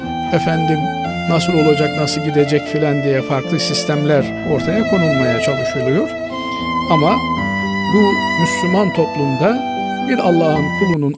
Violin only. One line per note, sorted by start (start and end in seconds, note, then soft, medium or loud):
0.03 1.06 G5 medium
1.05 2.30 F5 medium
2.29 2.41 G5 medium
2.39 2.48 F5 soft
2.46 2.59 E5 soft
2.57 2.67 F5 soft
2.66 3.20 E5 medium
3.19 4.20 D5 medium
4.19 6.32 E5 medium
6.32 7.39 C6 medium
7.38 8.97 B5 medium
8.96 9.49 A5 medium
9.50 10.57 G5 medium
10.56 10.94 B5 medium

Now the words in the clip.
Efendim nasıl olacak, nasıl gidecek filan diye farklı sistemler ortaya konulmaya çalışılıyor. Ama bu Müslüman toplumda bir Allah'ın kulunun